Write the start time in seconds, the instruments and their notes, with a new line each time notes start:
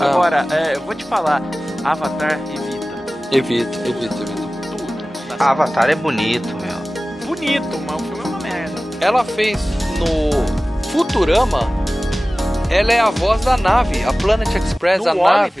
Already playing: synth stab F#3 A#3 C#4 D#4, string machine C#4 F#4 D#5, digital synth lead D#4
0.13 closed hi-hat, tambourine, muted conga, high conga
0.23 closed hi-hat, tambourine
0.38 tambourine, low conga
0.49 closed hi-hat, tambourine, high conga
0.64 snare, closed hi-hat, tambourine, muted conga
0.75 closed hi-hat, tambourine
0.90 snare, tambourine, high conga
1.00 closed hi-hat, tambourine, muted conga
1.16 closed hi-hat, tambourine
1.26 synth stab F3 G#3 C4 D#4, string machine G#3 F4, synth arpeggio sound D#4, analog synth pad G#4 G#5, closed hi-hat, tambourine
1.42 snare, high conga
1.52 synth arpeggio sound A#4, digital synth lead A#4, tambourine
1.68 snare, closed hi-hat, tambourine, muted conga, low conga
1.78 synth arpeggio sound A#3, closed hi-hat, tambourine, high conga
1.94 tambourine
2.04 synth stab F3 G#3 C4 D#4, synth arpeggio sound D#4, tambourine, muted conga, low conga
2.20 closed hi-hat, tambourine, high conga
2.29 synth arpeggio sound A#4, closed hi-hat, tambourine
2.46 tambourine
2.55 synth arpeggio sound A#3, digital synth lead G#4, tambourine, muted conga, high conga
2.72 closed hi-hat, tambourine
2.81 synth arpeggio sound D#4, closed hi-hat, tambourine
2.97 closed hi-hat, muted conga, high conga
3.08 synth arpeggio sound A#4, open hi-hat, tambourine
3.23 closed hi-hat, tambourine
3.33 synth stab F3 G#3 C4 D#4, synth arpeggio sound A#3, closed hi-hat, tambourine
3.49 muted conga, high conga
3.59 synth arpeggio sound D#4, digital synth lead G#4, tambourine
3.75 closed hi-hat, tambourine, low conga
3.85 synth arpeggio sound A#4, closed hi-hat, tambourine, muted conga, high conga
4.01 tambourine
4.10 synth stab F3 G#3 C4 D#4, synth arpeggio sound A#3, tambourine, low conga
4.26 closed hi-hat, tambourine, high conga
4.37 synth arpeggio sound D#4, closed hi-hat, tambourine, muted conga
4.53 tambourine
4.63 synth arpeggio sound A#4, tambourine, high conga
4.78 snare, closed hi-hat, tambourine, muted conga
4.89 synth arpeggio sound A#3, snare, closed hi-hat, tambourine
4.96 snare, closed hi-hat
5.04 snare, closed hi-hat, high conga
5.09 snare, closed hi-hat
5.14 synth arpeggio sound D#4, closed hi-hat, tambourine
5.30 closed hi-hat, tambourine, muted conga
5.40 synth stab F3 G#3 C4 D#4, string machine D#4, synth arpeggio sound A#4, closed hi-hat, tambourine
5.56 snare, high conga
5.65 synth arpeggio sound A#3, digital synth lead A#4, closed hi-hat, tambourine, muted conga
5.81 snare, closed hi-hat, tambourine, low conga
5.91 synth arpeggio sound D#4, closed hi-hat, tambourine, high conga
6.08 tambourine
6.17 synth stab F3 G#3 C4 D#4, synth arpeggio sound A#4, digital synth lead A#4, closed hi-hat, tambourine, muted conga, low conga
6.34 closed hi-hat, tambourine, high conga
6.44 synth arpeggio sound A#3, closed hi-hat, tambourine
6.59 tambourine, muted conga
6.70 synth arpeggio sound D#4, closed hi-hat, tambourine, high conga
6.85 closed hi-hat, tambourine
6.95 digital synth lead G#4, synth arpeggio sound A#4, closed hi-hat, tambourine
7.11 closed hi-hat, muted conga, high conga
7.21 synth arpeggio sound A#3, open hi-hat, tambourine
7.37 closed hi-hat, tambourine
7.47 synth stab F3 G#3 C4 D#4, synth arpeggio sound D#4, closed hi-hat, tambourine, muted conga
7.63 tambourine, high conga
7.73 synth arpeggio sound A#4, closed hi-hat, tambourine
7.89 closed hi-hat, tambourine, low conga
7.98 synth arpeggio sound A#3, closed hi-hat, tambourine, muted conga, high conga
8.15 tambourine
8.24 synth stab F3 G#3 C4 D#4, digital synth lead D#4, synth arpeggio sound D#4, closed hi-hat, tambourine, low conga
8.40 closed hi-hat, tambourine, muted conga, high conga
8.51 synth arpeggio sound A#4, closed hi-hat, tambourine
8.66 tambourine, low conga
8.76 synth arpeggio sound A#3, snare, closed hi-hat, tambourine, high conga
8.92 snare, closed hi-hat, tambourine, muted conga
9.02 synth arpeggio sound D#4, snare, closed hi-hat, tambourine
9.18 snare, closed hi-hat, tambourine, high conga
9.28 synth arpeggio sound A#4, snare, closed hi-hat, tambourine, muted conga
9.44 closed hi-hat, tambourine
9.54 sub bass D#1, synth stab F#3 A#3 C#4 D#4, string machine C#4 F#4 D#5, analog synth pad G#4 G#5, kick, closed hi-hat, crash, tambourine
9.70 snare, high conga
9.80 digital synth lead A#4, snare, closed hi-hat, open hi-hat, tambourine
9.95 sub bass D#1, snare, closed hi-hat, tambourine, muted conga, low conga
10.06 kick, snare, closed hi-hat, tambourine
10.31 sub bass D#1, synth stab F#3 A#3 C#4 D#4, kick, closed hi-hat, open hi-hat, tambourine, muted conga, low conga
10.47 closed hi-hat, tambourine, high conga
10.58 kick, closed hi-hat, tambourine
10.73 sub bass D#1
10.83 digital synth lead G#4, closed hi-hat, open hi-hat, tambourine, muted conga, high conga
10.99 closed hi-hat, tambourine
11.09 kick, snare, closed hi-hat, tambourine
11.25 sub bass D#1, closed hi-hat, muted conga, high conga
11.35 open hi-hat, tambourine
11.51 closed hi-hat, tambourine
11.61 sub bass D#1, synth stab F#3 A#3 C#4 D#4, kick, closed hi-hat, tambourine
11.77 muted conga, high conga
11.87 digital synth lead G#4, snare, closed hi-hat, open hi-hat, tambourine
12.03 sub bass D#1, closed hi-hat, tambourine, low conga
12.12 kick, snare, closed hi-hat, tambourine, muted conga, high conga
12.38 sub bass D#1, synth stab F#3 A#3 C#4 D#4, closed hi-hat, open hi-hat, tambourine, low conga
12.54 closed hi-hat, tambourine, high conga
12.65 kick, closed hi-hat, tambourine, muted conga
12.80 sub bass D#1
12.90 closed hi-hat, open hi-hat, tambourine, high conga
13.05 snare, closed hi-hat, tambourine, muted conga
13.16 kick, snare, closed hi-hat, tambourine
13.31 sub bass D#1, snare, high conga
13.42 closed hi-hat, open hi-hat, tambourine
13.58 closed hi-hat, tambourine, muted conga
13.68 sub bass D#1, synth stab F#3 A#3 C#4 D#4, kick, closed hi-hat, tambourine
13.83 snare, high conga
13.93 digital synth lead A#4, snare, closed hi-hat, open hi-hat, tambourine, muted conga
14.09 sub bass D#1, snare, closed hi-hat, tambourine, low conga
14.19 kick, snare, closed hi-hat, high conga
14.45 sub bass D#1, synth stab F#3 A#3 C#4 D#4, digital synth lead A#4, kick, closed hi-hat, open hi-hat, tambourine, muted conga, low conga
14.61 closed hi-hat, tambourine, high conga
14.71 kick, closed hi-hat, tambourine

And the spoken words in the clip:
Não, Agora, é, eu vou te falar, Avatar evita. evita, Tudo, evita, evita. tudo, tudo. Não dá certo. Avatar é bonito, meu. Bonito, mas o filme é uma merda. Ela fez no Futurama. Ela é a voz da nave, a Planet Express, no a Wall-E nave.